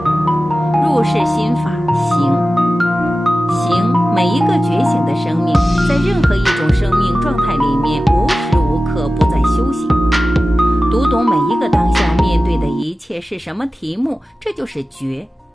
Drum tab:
CC |--------|--------|--------|x-------|
CP |--------|--------|--------|----x---|
BD |--------|--------|--------|o--o-o--|

CC |--------|--------|--------|
CP |----x---|----x---|----x---|
BD |---o-o--|o--o-o--|---o-o--|